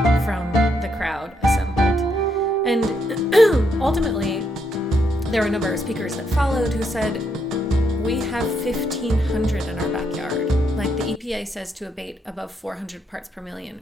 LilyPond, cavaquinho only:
\new Staff \with { instrumentName = "Cavaquinho" } { \time 4/4 \key g \mixolydian \tempo 4 = 86 <a' b' d''>16 r8 <a' b' d''>16 r4 <g' b' d''>16 r16 <g' b' d''>16 r4 r16 | \key c \major r1 | r1 | r1 | }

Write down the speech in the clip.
from the crowd assembled. And ultimately, there were a number of speakers that followed who said, We have 1,500 in our backyard. Like the EPA says to abate above 400 parts per million.